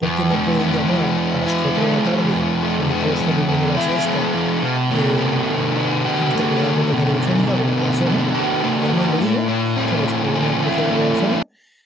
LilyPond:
\new Staff \with { instrumentName = "Distorted electric guitar" } { \time 4/4 \key f \mixolydian \tempo 4 = 105 f,8 a8 c'8 f8 c'8 f'8 a8 f8 | f,8 a8 c'8 f8 c'8 f'8 a8 f8 | c8 bes8 c'8 ees8 c'8 g'8 bes8 ees8 | c8 bes8 c'8 ees8 c'8 g'8 bes8 ees8 |
bes,8 bes8 des'8 f8 des'8 f'8 bes8 f8 | }